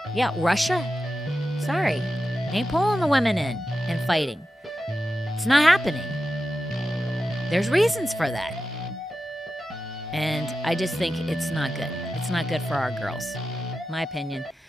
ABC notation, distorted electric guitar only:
X:1
M:4/4
L:1/8
Q:"Swing" 1/4=99
K:Bm
V:1 name="Distorted electric guitar" clef=bass
A,,2 B,,2 D,,2 B,,,2 | B,,,2 A,, B,,, B,,, z3 | A,,2 B,,2 D,,2 B,,,2 | B,,,2 A,, B,,, B,,, z3 |
A,,2 B,,2 E,,2 D,, ^E,, | B,,,2 A,, B,,, B,,, z3 |]